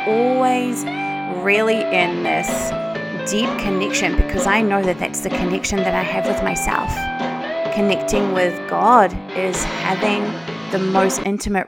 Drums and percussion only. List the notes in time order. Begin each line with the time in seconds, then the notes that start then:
2.01 kick, open hi-hat
2.24 kick
2.47 snare, open hi-hat
2.72 kick
2.95 kick, open hi-hat
3.43 snare, open hi-hat
3.66 kick
3.89 open hi-hat
4.13 kick
4.36 snare, open hi-hat
4.60 kick
4.83 kick, open hi-hat
5.30 snare, open hi-hat
5.78 kick, open hi-hat
6.01 kick
6.24 snare, open hi-hat
6.48 kick
6.71 kick, open hi-hat
7.19 snare, open hi-hat
7.65 kick, open hi-hat
7.89 kick
8.12 snare, open hi-hat
8.36 kick
9.53 kick, crash
9.78 open hi-hat
10.01 snare, open hi-hat
10.25 open hi-hat
10.48 kick, open hi-hat
10.72 open hi-hat
10.95 snare, open hi-hat
11.18 kick, open hi-hat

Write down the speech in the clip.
always really in this deep connection because I know that that's the connection that I have with myself. Connecting with God is having the most intimate